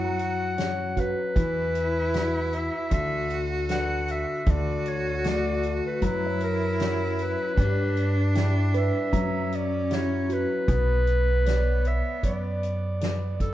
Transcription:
Already playing: upright bass F#2, grand piano F#3, felt piano E4 F#4, cello F#4, clarinet F#5
0.05 felt piano A#5
0.19 closed hi-hat
0.57 grand piano C#4 F#4 C#5, snare, closed hi-hat
0.96 felt piano F#4, clarinet B4, kick, closed hi-hat
1.35 upright bass E2, grand piano E3, cello E4, kick, closed hi-hat
1.75 closed hi-hat
2.14 grand piano E4 F#4 B4, snare, closed hi-hat
2.53 clarinet E5, closed hi-hat
2.91 upright bass D2, grand piano D3, cello F#4, clarinet E5, kick, closed hi-hat
3.30 closed hi-hat
3.69 grand piano D4 A4 B4, clarinet F#5, snare, closed hi-hat
4.08 clarinet E5, closed hi-hat
4.46 upright bass D2, grand piano D3, cello F#4, kick, closed hi-hat
4.50 clarinet D5
4.86 clarinet C#5, closed hi-hat
5.24 grand piano A3 D4 F#4, clarinet D5, snare, closed hi-hat
5.63 closed hi-hat
5.86 clarinet B4
6.02 upright bass F#2, grand piano F#3, cello E4, clarinet B4, felt piano A#5, kick, closed hi-hat
6.26 felt piano C#5
6.40 clarinet A#4, closed hi-hat
6.80 grand piano C#4 F#4 C#5, snare, closed hi-hat
7.19 clarinet B4, closed hi-hat
7.57 upright bass G2, grand piano G3, cello D4, kick, closed hi-hat
7.97 closed hi-hat
8.35 grand piano D4 E4 G4, snare, closed hi-hat
8.74 felt piano B4, clarinet E5, closed hi-hat
9.13 upright bass F#2, grand piano F#3, cello C#4, felt piano A#5, kick, closed hi-hat
9.52 clarinet D5, closed hi-hat
9.90 grand piano E4 F#4 C#5, clarinet C#5, snare, closed hi-hat
10.29 felt piano F#4, clarinet B4, closed hi-hat
10.68 upright bass B1, cello B3, grand piano B3, kick, closed hi-hat
11.07 closed hi-hat
11.46 grand piano B4 C#5 D5, snare, closed hi-hat
11.85 clarinet E5, closed hi-hat
12.23 upright bass F#2, grand piano B4 D5, clarinet D5, kick, closed hi-hat
12.63 closed hi-hat
13.01 grand piano B4 D5, snare, closed hi-hat
13.40 clarinet A4, kick, closed hi-hat

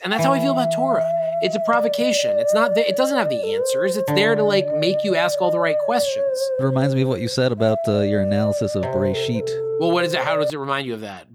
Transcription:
0.11 shakuhachi G5
0.18 koto E3, shakuhachi E5
1.57 shakuhachi D#5
1.76 shakuhachi D5
3.43 shakuhachi A4
3.64 shakuhachi C5
4.08 koto D3, shakuhachi D5
5.87 shakuhachi C#5
6.31 shakuhachi C5
7.59 shakuhachi E5
7.94 shakuhachi D5
8.83 koto C3, shakuhachi C5
9.14 shakuhachi A4
9.34 shakuhachi C5
9.40 shakuhachi A4
9.97 shakuhachi C5
10.25 shakuhachi D5

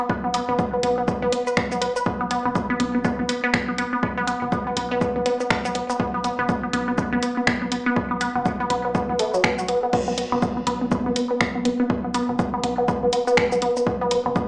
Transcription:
0.09 sub bass B1, synth arpeggio sound B3, kick
0.24 synth arpeggio sound B3
0.34 synth arpeggio sound B3, closed hi-hat, shaker
0.49 sub bass F#1, synth arpeggio sound B3
0.59 synth arpeggio sound B3, kick, shaker
0.73 synth arpeggio sound B3
0.83 sub bass B1, synth arpeggio sound B3, closed hi-hat
0.98 synth arpeggio sound B3
1.08 synth arpeggio sound B3, kick, shaker
1.22 sub bass B1, synth arpeggio sound B3
1.32 synth arpeggio sound B3, closed hi-hat, shaker
1.47 synth arpeggio sound B4, shaker
1.57 sub bass B1, synth arpeggio sound B3, finger snap, kick
1.72 synth arpeggio sound B3, shaker
1.81 synth arpeggio sound B4, closed hi-hat
1.96 synth arpeggio sound B4, shaker
2.06 sub bass B1, synth arpeggio sound B3, kick
2.21 synth arpeggio sound B3
2.31 synth arpeggio sound B3, closed hi-hat, shaker
2.45 sub bass F#1, synth arpeggio sound B3
2.55 synth arpeggio sound B3, kick, shaker
2.70 synth arpeggio sound B3
2.80 sub bass B1, synth arpeggio sound B3, closed hi-hat
2.95 synth arpeggio sound B3
3.05 synth arpeggio sound B3, kick, shaker
3.19 sub bass B1, synth arpeggio sound B3
3.29 synth arpeggio sound B3, closed hi-hat, shaker
3.44 synth arpeggio sound B3
3.54 sub bass B1, synth arpeggio sound B3, finger snap, kick
3.68 synth arpeggio sound B3
3.78 synth arpeggio sound B3, closed hi-hat
3.93 synth arpeggio sound B3
4.03 sub bass B1, synth arpeggio sound B3, kick
4.17 synth arpeggio sound B3
4.27 synth arpeggio sound B3, closed hi-hat, shaker
4.42 sub bass F#1, synth arpeggio sound B3
4.52 synth arpeggio sound B3, kick, shaker
4.67 synth arpeggio sound B3
4.77 sub bass B1, synth arpeggio sound B3, closed hi-hat
4.91 synth arpeggio sound B3
5.01 synth arpeggio sound B3, kick, shaker
5.16 sub bass B1, synth arpeggio sound B3
5.26 synth arpeggio sound B3, closed hi-hat, shaker
5.40 synth arpeggio sound B3, shaker
5.50 sub bass B1, synth arpeggio sound B3, finger snap, kick
5.65 synth arpeggio sound B3, shaker
5.75 synth arpeggio sound B3, closed hi-hat
5.90 synth arpeggio sound B3, shaker
6.00 sub bass B1, synth arpeggio sound B3, kick
6.14 synth arpeggio sound B3
6.24 synth arpeggio sound B3, closed hi-hat, shaker
6.39 sub bass F#1, synth arpeggio sound B3
6.49 synth arpeggio sound B3, kick, shaker
6.63 synth arpeggio sound B3
6.73 sub bass B1, synth arpeggio sound B3, closed hi-hat
6.88 synth arpeggio sound B3
6.98 synth arpeggio sound B3, kick, shaker
7.12 sub bass B1, synth arpeggio sound B3
7.23 synth arpeggio sound B3, closed hi-hat, shaker
7.37 synth arpeggio sound B3
7.47 sub bass B1, synth arpeggio sound B3, finger snap, kick
7.62 synth arpeggio sound B3
7.72 synth arpeggio sound B3, closed hi-hat
7.86 synth arpeggio sound B3
7.96 sub bass B1, synth arpeggio sound B3, kick
8.11 synth arpeggio sound B3
8.21 synth arpeggio sound B3, closed hi-hat, shaker
8.36 sub bass F#1, synth arpeggio sound B3
8.45 synth arpeggio sound B3, kick, shaker
8.60 synth arpeggio sound B3
8.70 sub bass B1, synth arpeggio sound B3, closed hi-hat
8.85 synth arpeggio sound B3
8.95 synth arpeggio sound B3, kick, shaker
9.09 sub bass B1, synth arpeggio sound B3
9.19 synth arpeggio sound A3, closed hi-hat, shaker
9.34 synth arpeggio sound F#3, shaker
9.44 sub bass B1, synth arpeggio sound B3, finger snap, kick
9.58 synth arpeggio sound F#4, shaker
9.68 synth arpeggio sound B3, closed hi-hat
9.83 synth arpeggio sound B3
9.93 sub bass B1, synth arpeggio sound B3, kick, crash
10.08 synth arpeggio sound B3
10.18 synth arpeggio sound B3, closed hi-hat, shaker
10.32 sub bass F#1, synth arpeggio sound B3
10.42 synth arpeggio sound B3, kick, shaker
10.57 synth arpeggio sound B3
10.67 sub bass B1, synth arpeggio sound B3, closed hi-hat
10.81 synth arpeggio sound B3
10.91 synth arpeggio sound B3, kick, shaker
11.06 sub bass B1, synth arpeggio sound B3
11.16 synth arpeggio sound B3, closed hi-hat, shaker
11.31 synth arpeggio sound B3
11.41 sub bass B1, synth arpeggio sound B3, finger snap, kick
11.55 synth arpeggio sound B3
11.65 synth arpeggio sound B3, closed hi-hat
11.80 synth arpeggio sound B3
11.90 sub bass B1, synth arpeggio sound B3, kick
12.04 synth arpeggio sound B3
12.14 synth arpeggio sound B3, closed hi-hat, shaker
12.29 sub bass F#1, synth arpeggio sound B3
12.39 synth arpeggio sound B3, kick, shaker
12.54 synth arpeggio sound B3
12.64 sub bass B1, synth arpeggio sound B3, closed hi-hat
12.78 synth arpeggio sound B3
12.88 synth arpeggio sound B3, kick, shaker
13.03 sub bass B1, synth arpeggio sound B3
13.13 synth arpeggio sound B3, closed hi-hat, shaker
13.27 synth arpeggio sound B3, shaker
13.37 sub bass B1, synth arpeggio sound B3, finger snap, kick
13.52 synth arpeggio sound B3, shaker
13.62 synth arpeggio sound B3, closed hi-hat
13.77 synth arpeggio sound B3, shaker
13.87 sub bass B1, synth arpeggio sound B3, kick
14.01 synth arpeggio sound B3
14.11 synth arpeggio sound B3, closed hi-hat, shaker
14.26 sub bass F#1, synth arpeggio sound B3
14.36 synth arpeggio sound B3, kick, shaker

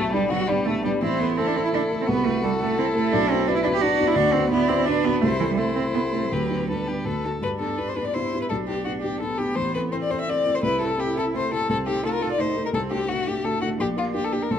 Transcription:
Already playing: grand piano B1, violin A3
0.11 cello G3, violin G3, grand piano G3 B3 D4
0.29 cello F#3, grand piano G3 B3 D4, violin F#4
0.47 cello G3, violin G3, grand piano G3 B3 D4
0.65 grand piano G3 B3 D4, cello A3, violin A3
0.82 cello G3, violin G3, grand piano G3 B3 D4
0.86 violin G3
1.02 grand piano A1, cello C4, violin E4 C5
1.19 grand piano A3 E4 A4, cello B3
1.37 grand piano A3 E4 A4, cello C4, violin E4 A4
1.47 cello D4
1.55 grand piano A3 E4 A4, cello C4
1.65 cello E4
1.72 grand piano A3 E4 A4, cello D4, violin A4
1.91 grand piano A3 E4 A4
2.01 cello C4
2.07 grand piano C2, cello B3, violin F#4 B4
2.25 grand piano A3 E4 A4, cello A3
2.42 cello G3, grand piano A3 E4 A4, violin A4
2.60 grand piano A3 E4 A4, cello A3
2.78 grand piano A3 E4 A4, cello C4, violin E4
2.95 cello A3, grand piano A3 E4 A4
3.12 grand piano B1, cello D4
3.30 grand piano B3 D4 F#4, cello C4
3.47 grand piano B3 D4 F#4, cello D4, violin E4 B4
3.55 cello E4
3.64 grand piano B3 D4 F#4, cello D4
3.73 cello G4
3.81 grand piano B3 D4 F#4, violin D4 D5, cello F#4
4.00 grand piano B3 D4 F#4
4.07 cello E4
4.15 grand piano D2, cello D4, violin F#4
4.32 grand piano B3 D4 F#4, cello C4
4.50 cello B3, grand piano B3 D4 F#4, violin E4 D5
4.68 grand piano B3 D4 F#4, cello C4
4.86 grand piano B3 D4 F#4, cello D4, violin D4 B4
5.04 cello B3, grand piano B3 D4 F#4
5.21 grand piano C2, cello A3, violin E4 C5
5.40 cello E3, grand piano C4 E4 A4
5.49 cello G3
5.57 cello A3, grand piano C4 E4 A4, violin E4 C5
5.75 cello C4, grand piano C4 E4 A4
5.94 cello B3, grand piano C4 E4 A4
6.12 cello A3, grand piano C4 E4 A4
6.24 cello F#3
6.31 grand piano D2, cello F#3, violin G4 B4
6.50 grand piano B3 D4 B4
6.69 cello G3, grand piano B3 D4 B4, violin A4 B4
6.87 grand piano B3 D4 B4, violin G4
7.05 grand piano D2, violin A4 B4
7.24 grand piano A3 D4 F#4, violin A4
7.41 grand piano G2, cello D4, violin B4
7.60 grand piano B3 D4 G4, violin A4
7.78 grand piano B3 D4 G4, violin B4
7.88 violin C5
7.96 grand piano B3 D4 G4, violin B4
8.05 violin D5
8.14 grand piano B3 D4 G4, cello E4, violin C5
8.34 grand piano B3 D4 G4
8.41 violin B4
8.49 grand piano B1, cello D4, violin A4
8.68 grand piano B3 D4 G4, violin G4
8.85 grand piano B3 D4 G4, violin F#4
9.02 grand piano B3 D4 G4, violin G4
9.21 cello B3, grand piano B3 D4 G4, violin A4
9.38 grand piano B3 D4 G4, violin G4
9.56 grand piano A1, violin C5
9.74 grand piano C4 E4 A4, violin B4
9.91 cello C4, grand piano C4 E4 A4, violin C5
10.03 violin D5
10.10 grand piano C4 E4 A4, violin C5
10.21 violin E5
10.27 grand piano C4 E4, violin D5
10.45 grand piano C4 E4 A4
10.55 violin C5
10.62 grand piano C2, cello E4, violin B4
10.80 grand piano C4 E4 A4, violin A4
10.97 grand piano C4 E4 A4, cello E4, violin G4
11.15 grand piano C4 E4 A4, violin A4
11.34 cello A3, grand piano C4 E4 A4, violin C5
11.52 grand piano C4 E4 A4, violin A4
11.69 grand piano C2, cello C4, violin A4
11.86 grand piano A3 D#4 A4, violin G4
12.04 grand piano A3 D#4 A4, cello F4, violin A4
12.14 violin A#4
12.21 grand piano A3 D#4 A4, violin A4
12.32 violin D5
12.38 grand piano A3 D#4 A4, cello D#4, violin C5
12.56 grand piano A3 D#4 A4
12.66 violin A#4
12.73 grand piano C2, cello C4, violin A4
12.90 grand piano A3 D4 F#4, violin G4
13.09 cello A3, grand piano A3 D4 F#4, violin F#4
13.27 grand piano A3 D4 F#4, violin G4
13.44 grand piano A3 D4 F#4, violin A4
13.62 grand piano A3 D4 F#4, violin F#4
13.78 grand piano A#1, cello D4, violin G4
13.97 grand piano A#3 D4 G4, violin F4
14.14 grand piano A#3 D4 G4, violin G4
14.25 violin A4
14.33 grand piano A#3 D4 G4, violin G4
14.43 violin A#4
14.50 grand piano C2, cello C4, violin A4

